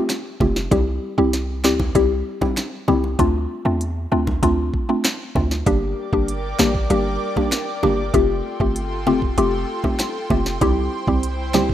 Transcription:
Already playing: A3 C4 F4 G4
0.09 finger snap, snare, closed hi-hat, high bongo
0.40 F1 A3 C4 F4 G4, kick, low bongo
0.56 snare, high bongo
0.71 C2 G3 C4 E4 G4, kick, closed hi-hat, high bongo
1.18 C2 G3 C4 E4 G4
1.33 snare, closed hi-hat
1.64 D2 G3 C4 E4 G4, finger snap, snare
1.79 kick, high bongo
1.95 C2 G3 C4 E4 G4, kick, closed hi-hat, high bongo
2.41 G3 C4 E4 G4, kick, cross-stick, high bongo
2.56 finger snap, snare, closed hi-hat, high bongo
2.88 C2 G3 C4 E4 G4, low bongo
3.04 high bongo
3.19 D2 A3 C4 D4 F4, kick, closed hi-hat, high bongo
3.65 E2 A3 C4 D4 F4
3.81 closed hi-hat
4.12 D2 A3 C4 D4 F4
4.27 kick, high bongo
4.43 D2 A3 C4 D4 F4, kick, closed hi-hat, high bongo
4.74 kick
4.89 A3 C4 D4 F4
5.04 finger snap, snare, closed hi-hat, high bongo
5.35 D2 A3 C4 D4 F4, kick, low bongo
5.51 snare, high bongo
5.66 G1 G3 A#3 D4 G4 A#4 D5 G5 D6, kick, closed hi-hat, high bongo
6.13 G1 G3 A#3 D4 G4, kick
6.28 closed hi-hat
6.59 A1 G3 A#3 D4 G4, finger snap, snare, low bongo
6.75 kick
6.90 G1 G3 A#3 D4 G4, closed hi-hat, high bongo
7.36 G3 A#3 D4 G4, kick, high bongo
7.51 finger snap, snare, closed hi-hat, high bongo
7.83 G1 G3 A#3 D4 G4, low bongo
8.14 F1 A3 C4 F4 G4 A4 G5 C6, kick, closed hi-hat, high bongo
8.60 G1 A3 C4 F4 G4, kick
8.76 closed hi-hat
9.07 E1 A3 C4 F4 G4, low bongo
9.22 kick
9.38 F1 A3 C4 F4 G4, closed hi-hat, high bongo
9.84 A3 C4 F4 G4, kick, high bongo
9.99 finger snap, snare, closed hi-hat, high bongo
10.30 F1 A3 C4 F4 G4, kick, low bongo
10.46 snare
10.61 C2 G3 C4 E4 G4 C5, kick, closed hi-hat, high bongo
11.07 C2 G3 C4 E4 G4, kick
11.23 closed hi-hat
11.53 D2 G3 C4 E4 G4, finger snap, snare, low bongo
11.69 kick

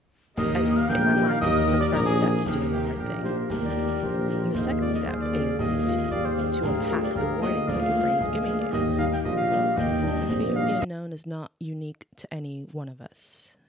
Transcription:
0.37 D#2 G3 A#3 G4 A#4 D#5 D#6, concert bass drum, snare, crash
0.63 A#3 D#4 G4, snare
0.76 F5 F6, snare
0.89 A#1 G4 A#4 G5 G6, concert bass drum, snare
1.15 A#3 D#4 G4, snare
1.28 F5 F6
1.41 D#2 G4 A#4 D#5 D#6, concert bass drum, snare
1.67 A#3 D#4 G4, snare
1.80 D5 D6, snare
1.93 A#1 G4 A#4 D#6, concert bass drum, snare
2.06 G#4
2.19 A#3 D#4 G4, snare
2.45 D#2 G4 A#4, concert bass drum, snare, crash
2.71 A#3 D#4 G4
2.85 A#4, snare
2.97 A#1 A#3 G4 A#4, concert bass drum
3.23 A#3 D#4 G4 C5, snare
3.50 D#2 G4 A#4, concert bass drum, snare
3.64 D5
3.76 A#3 D#4 G4
4.02 A#1 C5, concert bass drum
4.28 A#3 D#4 G4, snare
4.43 A#4
4.54 D#2 D#4 G#4 C5 F5, concert bass drum, snare
4.80 G#3 C4 F4 D5
4.94 D#5, snare
5.06 D#2 G#4 C5 F5, concert bass drum
5.21 D5
5.32 G#3 C4 F4, snare
5.58 D#2 G4 G#4 D#5 F5, concert bass drum, snare
5.84 G#3 C4 F4
6.11 D#2 G4 D5, concert bass drum
6.25 C5
6.37 G#3 C4 F4, snare
6.63 D2 G#4 A#4 F5, concert bass drum, snare, crash
6.89 G#3 A#3 F4 A#4
7.03 D5, snare
7.15 D2 G#4 A#4 F5, concert bass drum
7.41 G#3 A#3 F4 D#5, snare
7.67 D2 F4 G#4 D5 F5, concert bass drum, snare
7.81 F5
7.93 G#3 A#3 F4
8.19 D2 G#4 D#5, concert bass drum
8.46 G#3 A#3 F4, snare
8.60 D5
8.71 D#2 G4 D#5, concert bass drum, snare
8.98 G3 A#3 D#4 F5
9.12 G5, snare
9.24 A#1 F4 G4 D#5, concert bass drum
9.37 F5
9.51 G3 A#3 D#4, snare
9.76 D#2 D#4 G4 D#5 G5, concert bass drum, snare
10.02 G3 A#3 D4 D#4
10.29 A#1 C4, concert bass drum, snare
10.55 G3 A#3 D#4 F5
10.81 C#2 C#4 G4 D#5

